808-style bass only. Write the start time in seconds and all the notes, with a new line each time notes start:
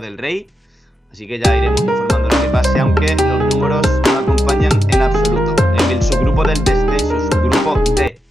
1.45 C2
1.77 G3
2.10 C2
2.53 C2
2.75 C3
2.86 D#2
3.84 C2
4.27 C2
4.49 A#1
4.60 C2
4.71 G2
4.92 F1
5.36 G1
5.47 F1
5.58 F2
6.01 F1
6.23 G#1
6.34 F1
6.55 G1
6.66 D#1
6.99 D#2
7.32 D#2
7.75 D#1
7.97 D#2